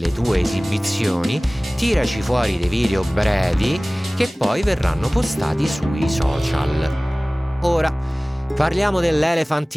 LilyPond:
<<
  \new Staff \with { instrumentName = "Picked electric bass" } { \clef bass \time 4/4 \key b \phrygian \tempo 4 = 150 c,8 c,16 g,2 r8. c,8~ | c,8. c,4.~ c,16 c,4 c,8 | b,,8 b,,16 fis,2 r8. des,8 | d,8. d,4.~ d,16 d,4 c,8~ |
c,1~ | c,1 | }
  \new DrumStaff \with { instrumentName = "Drums" } \drummode { \time 4/4 <hh bd>8 hh16 bd16 <hh sn>8 hh8 hh8 hh8 <hh sn>8 <hh bd>8 | hh8 hh16 bd16 <hh sn>8 hh8 hh8 <hh bd>8 <hh sn>8 hh8 | <hh bd>8 hh16 bd16 <hh sn>8 hh8 hh8 hh8 <hh sn>8 <hh bd>8 | <hh bd>8 hh16 bd16 <hh sn>8 hh8 sn8 tommh8 toml8 <cymc bd>8 |
r4 r4 r4 r4 | r4 r4 r4 r4 | }
>>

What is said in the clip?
le tue esibizioni, tiraci fuori dei video brevi che poi verranno postati sui social. Ora, parliamo dell'elephant